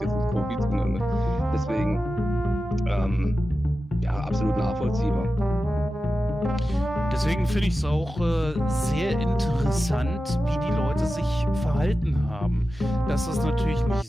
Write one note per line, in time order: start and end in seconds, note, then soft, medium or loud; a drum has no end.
0.04 0.26 A#1 loud
0.04 0.19 G#3 medium
0.04 0.32 G#3 medium
0.32 0.43 A#1 medium
0.32 0.46 G3 medium
0.32 0.58 C4 loud
0.46 muted fingered electric bass stroke soft
0.58 0.90 A#1 medium
0.58 0.73 G#3 medium
0.58 0.65 A#3 medium
0.71 0.84 C4 medium
0.85 0.99 G3 medium
0.98 1.29 A#1 medium
0.98 1.41 A#3 medium
1.12 1.20 G#3 medium
1.27 1.41 F3 medium
1.38 1.59 D2 medium
1.38 1.66 C4 loud
1.53 1.67 D3 medium
1.67 1.95 D4 medium
1.77 1.99 A#1 medium
1.77 1.94 F3 medium
1.93 2.99 F4 medium
2.06 2.12 D3 medium
2.17 2.38 A#1 loud
2.17 2.33 G#3 medium
2.45 2.55 A#1 medium
2.45 2.59 G3 medium
2.71 3.03 A#1 medium
2.71 2.86 G#3 medium
2.97 3.12 G3 medium
3.10 3.42 A#1 medium
3.24 3.32 G#3 medium
3.38 3.52 F3 medium
3.50 3.71 D2 medium
3.65 3.79 D3 medium
3.91 4.12 A#1 medium
3.91 4.06 F3 medium
4.18 4.25 D3 medium
4.31 4.52 A#1 loud
4.31 4.45 G#3 medium
4.31 4.81 C4 medium
4.57 4.68 A#1 medium
4.57 4.72 G3 medium
4.72 muted fingered electric bass stroke soft
4.82 5.15 A#1 medium
4.82 4.98 G#3 medium
4.82 5.34 A#3 medium
5.10 5.25 G3 medium
5.24 5.55 A#1 medium
5.37 5.65 G3 medium
5.37 5.45 G#3 medium
5.51 5.65 F3 medium
5.63 5.84 D2 medium
5.63 5.90 G#3 loud
5.77 5.92 D3 medium
5.91 6.40 G#3 medium
6.04 6.25 A#1 medium
6.04 6.18 F3 medium
6.29 6.37 D3 medium
6.42 6.65 A#1 loud
6.42 6.57 G#3 medium
6.42 6.56 C4 loud
6.69 6.81 A#1 medium
6.69 6.84 G3 medium
6.69 7.47 D4 loud
6.85 muted fingered electric bass stroke soft
6.96 7.29 A#1 loud
6.96 7.11 G#3 medium
7.22 7.37 G3 medium
7.38 7.69 A#1 loud
7.50 7.57 G#3 medium
7.63 7.78 F3 medium
7.77 7.98 D2 medium
7.90 8.05 D3 medium
8.16 8.38 A#1 medium
8.16 8.31 F3 medium
8.43 8.50 D3 medium
8.55 8.78 A#1 loud
8.55 8.70 G#3 medium
8.55 9.07 C4 medium
8.83 8.94 A#1 medium
8.83 8.97 G3 medium
8.97 muted fingered electric bass stroke soft
9.10 9.42 A#1 loud
9.10 9.24 G#3 medium
9.10 9.60 A#3 medium
9.36 9.50 G3 medium
9.50 9.81 A#1 medium
9.62 9.77 G3 medium
9.62 9.70 G#3 medium
9.76 9.91 F3 medium
9.89 10.10 D2 medium
9.89 9.96 G#3 medium
10.03 10.18 D3 medium
10.03 10.44 C4 medium
10.29 10.50 A#1 medium
10.29 10.44 F3 medium
10.43 10.98 D4 loud
10.56 10.63 D3 medium
10.68 10.90 A#1 loud
10.68 10.83 G#3 medium
10.95 11.07 A#1 medium
10.95 11.10 G3 medium
10.95 11.09 D#4 loud
11.09 11.86 D4 medium
11.09 muted fingered electric bass stroke soft
11.21 11.54 A#1 medium
11.47 11.62 G3 medium
11.62 11.93 A#1 loud
11.75 11.82 G#3 medium
11.88 12.03 F3 medium
12.02 12.23 D2 medium
12.16 12.30 D3 medium
12.41 12.63 A#1 medium
12.41 12.56 F3 medium
12.80 13.02 A#1 loud
12.80 12.95 G#3 medium
12.80 13.31 C4 medium
13.07 13.19 A#1 medium
13.07 13.22 G3 medium
13.23 muted fingered electric bass stroke soft
13.33 13.67 A#1 medium
13.33 13.48 G#3 medium
13.33 13.85 A#3 medium
13.60 13.75 G3 medium
13.77 14.03 A#1 medium
13.87 14.03 G3 loud
13.87 13.95 G#3 medium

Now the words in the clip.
jetzt mit Covid. Und, und deswegen, ähm, ja, absolut nachvollziehbar. Deswegen finde ich es auch äh, sehr interessant, wie die Leute sich verhalten haben. Dass das natürlich nicht